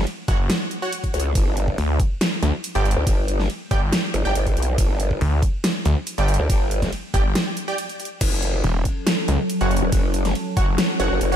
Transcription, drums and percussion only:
0.07 ride
0.28 kick, closed hi-hat
0.50 snare, closed hi-hat, ride
0.71 closed hi-hat
0.93 closed hi-hat, ride
1.04 kick, closed hi-hat
1.14 closed hi-hat
1.20 closed hi-hat
1.35 kick, closed hi-hat, ride
1.57 closed hi-hat
1.68 kick
1.78 ride
2.00 kick, closed hi-hat
2.21 snare, closed hi-hat, ride
2.43 closed hi-hat
2.64 closed hi-hat, ride
2.75 closed hi-hat
2.85 closed hi-hat
2.91 closed hi-hat
3.07 kick, closed hi-hat, ride
3.28 closed hi-hat
3.40 snare
3.50 ride
3.71 kick, closed hi-hat
3.93 snare, closed hi-hat, ride
4.14 closed hi-hat
4.35 closed hi-hat, ride
4.47 kick, closed hi-hat
4.57 closed hi-hat
4.62 closed hi-hat
4.78 kick, closed hi-hat, ride
5.00 closed hi-hat
5.11 kick
5.21 ride
5.42 kick, closed hi-hat
5.64 snare, closed hi-hat, ride
5.85 closed hi-hat
6.07 closed hi-hat, ride
6.18 closed hi-hat
6.28 closed hi-hat
6.34 closed hi-hat
6.50 kick, closed hi-hat, ride
6.71 closed hi-hat
6.82 kick, snare, closed hi-hat
6.93 ride
7.14 kick, closed hi-hat
7.35 snare, closed hi-hat, ride
7.57 closed hi-hat
7.78 closed hi-hat, ride
7.89 closed hi-hat
8.00 closed hi-hat
8.05 closed hi-hat
8.21 kick, closed hi-hat, crash, ride
8.42 closed hi-hat
8.64 ride
8.85 kick, closed hi-hat
9.07 snare, closed hi-hat, ride
9.28 closed hi-hat
9.50 closed hi-hat, ride
9.61 closed hi-hat
9.71 closed hi-hat
9.77 closed hi-hat
9.92 kick, closed hi-hat, ride
10.14 closed hi-hat
10.25 snare, closed hi-hat
10.35 ride
10.57 kick, closed hi-hat
10.78 snare, closed hi-hat, ride
11.00 closed hi-hat
11.21 closed hi-hat, ride

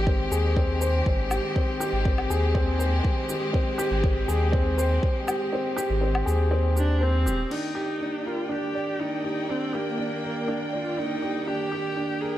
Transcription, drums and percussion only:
0.07 kick
0.32 shaker
0.56 kick
0.81 shaker
1.06 kick
1.31 low woodblock, shaker
1.56 kick
1.81 shaker
2.05 kick
2.18 low woodblock
2.31 shaker
2.55 kick
2.80 shaker
3.05 kick
3.29 shaker
3.54 kick
3.79 shaker
4.04 kick
4.29 shaker
4.53 kick
4.79 shaker
5.03 kick
5.28 low woodblock, shaker
5.78 shaker
6.15 low woodblock
6.28 shaker
6.77 shaker
7.27 shaker
7.51 crash

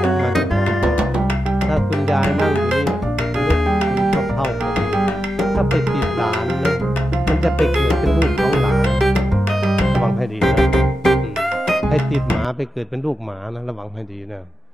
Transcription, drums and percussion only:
0.04 high bongo, high conga, high timbale
0.19 high conga, claves
0.35 high bongo, high conga, high timbale
0.51 high bongo, high conga
0.66 high bongo, high conga, low conga, low timbale, claves
0.83 high bongo, high conga, low timbale
0.98 low bongo, low timbale
1.14 low bongo, high conga, low timbale
1.30 high bongo, high conga, high timbale, claves
1.46 high conga, high timbale
1.61 high bongo, high conga, high timbale, claves
1.93 high bongo, high conga, high timbale
2.08 high conga, high timbale
2.23 high bongo, low bongo, high conga, high timbale, low timbale, claves
2.40 high timbale
2.56 high bongo, high conga
2.71 high conga, high timbale, claves
2.87 high bongo, high conga, high timbale
3.02 high bongo, high conga
3.18 high bongo, high conga, low conga, high timbale, claves
3.34 high bongo, high conga, low conga, high timbale
3.50 high bongo, low bongo, high conga, high timbale
3.66 high bongo, high conga
3.81 high bongo, high conga, high timbale, claves
3.97 high conga, high timbale
4.13 high bongo, high conga, high timbale, claves
4.45 high bongo, high conga, high timbale
4.61 high conga, high timbale
4.76 high bongo, low bongo, high conga, high timbale, low timbale, claves
4.93 high timbale
5.08 high bongo, high conga
5.24 high conga, high timbale, claves
5.39 high bongo, high conga, high timbale
5.56 high bongo, high conga
5.71 high bongo, high conga, low conga, high timbale, claves
5.87 high bongo, high conga, low conga, high timbale
6.02 high bongo, low bongo, high conga, high timbale
6.18 high bongo, high conga
6.33 high bongo, high conga, high timbale, claves
6.49 high conga, high timbale
6.65 high bongo, high conga, high timbale, claves
6.96 high bongo, high conga, high timbale
7.12 high conga, high timbale
7.27 high bongo, low bongo, high conga, high timbale, low timbale, claves
7.43 high timbale
7.58 high bongo, high conga
7.74 high conga, high timbale, claves
7.90 high bongo, high conga, high timbale
8.06 high bongo, high conga
8.22 high bongo, high conga, low conga, high timbale, claves
8.37 high bongo, high timbale
8.53 high bongo, low bongo, high conga, high timbale, low timbale
8.69 high bongo, high conga
8.84 high bongo, high timbale, claves
9.01 high conga, high timbale
9.15 high bongo, high conga, high timbale, claves
9.47 high bongo, high conga, high timbale
9.63 high timbale
9.78 high bongo, low bongo, high conga, high timbale, claves
9.95 high conga, high timbale
10.42 low bongo, high conga, high timbale, claves
10.57 low bongo, high conga, high timbale, claves
10.73 low bongo, high conga, high timbale, claves
11.05 low bongo, high conga, high timbale, claves
11.36 high bongo, high conga, high timbale, claves
11.52 high conga, high timbale
11.67 high bongo, high conga, high timbale, claves
11.99 high bongo, high conga, high timbale
12.15 high conga, high timbale
12.30 high bongo, low bongo, high conga, high timbale, low timbale, claves

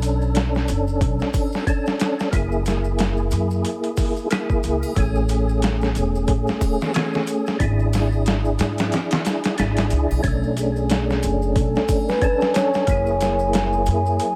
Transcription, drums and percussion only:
0.02 closed hi-hat, maracas
0.22 maracas
0.35 snare, closed hi-hat, maracas
0.55 snare, maracas
0.68 closed hi-hat, maracas
0.87 maracas
1.01 kick, closed hi-hat, maracas
1.19 snare, maracas
1.33 kick, closed hi-hat, triangle, maracas
1.52 snare, maracas
1.67 kick, closed hi-hat, maracas
1.86 snare, maracas
2.00 snare, closed hi-hat, maracas
2.19 snare, maracas
2.33 kick, closed hi-hat, maracas
2.52 maracas
2.65 snare, closed hi-hat, maracas
2.84 maracas
2.98 snare, closed hi-hat, maracas
3.17 maracas
3.31 closed hi-hat, maracas
3.51 maracas
3.65 closed hi-hat, maracas
3.84 closed hi-hat, maracas
3.97 kick, open hi-hat, maracas
4.16 maracas
4.31 snare, closed hi-hat, maracas
4.50 kick, maracas
4.63 closed hi-hat, maracas
4.83 triangle, maracas
4.96 kick, closed hi-hat, maracas
5.15 maracas
5.29 closed hi-hat, maracas
5.49 maracas
5.62 snare, closed hi-hat, maracas
5.81 snare, maracas
5.95 closed hi-hat, maracas
6.15 maracas
6.27 kick, closed hi-hat, maracas
6.47 snare, maracas
6.61 kick, closed hi-hat, triangle, maracas
6.81 snare, maracas
6.94 snare, closed hi-hat, maracas
7.13 snare, maracas
7.27 closed hi-hat, maracas
7.46 snare, maracas
7.60 kick, closed hi-hat, maracas
7.79 maracas
7.93 snare, closed hi-hat, triangle, maracas
8.12 maracas
8.26 snare, closed hi-hat, maracas
8.45 maracas
8.59 snare, closed hi-hat, maracas
8.78 snare, closed hi-hat, maracas
8.92 snare, closed hi-hat, maracas
9.11 snare, closed hi-hat, maracas
9.25 snare, closed hi-hat, maracas
9.44 snare, closed hi-hat, maracas
9.58 snare, closed hi-hat, maracas
9.77 snare, closed hi-hat, maracas
9.90 closed hi-hat, maracas
10.11 triangle, maracas
10.23 kick, closed hi-hat, maracas
10.44 maracas
10.57 closed hi-hat, maracas
10.76 maracas
10.89 snare, closed hi-hat, maracas
11.10 snare, maracas
11.23 closed hi-hat, maracas
11.42 maracas
11.56 kick, closed hi-hat, maracas
11.75 snare, maracas
11.88 kick, closed hi-hat, triangle, maracas
12.08 snare, maracas
12.21 kick, closed hi-hat, maracas
12.41 snare, maracas
12.54 snare, closed hi-hat, maracas
12.74 snare, maracas
12.87 kick, closed hi-hat, maracas
13.06 maracas
13.21 snare, closed hi-hat, maracas
13.39 maracas
13.53 snare, closed hi-hat, maracas
13.73 maracas
13.86 closed hi-hat, maracas
14.06 maracas
14.19 closed hi-hat, maracas

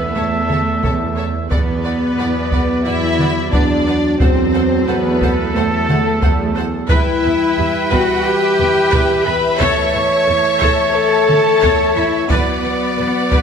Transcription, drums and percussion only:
0.50 taiko mid
0.83 taiko
1.51 taiko
2.52 taiko
3.19 taiko mid
3.53 taiko
4.20 taiko
5.21 taiko
5.89 taiko mid
6.23 taiko
6.90 taiko
7.92 taiko
8.60 taiko mid
8.93 taiko
9.61 taiko
10.61 taiko
11.29 taiko mid
11.63 taiko
12.30 taiko
13.32 taiko

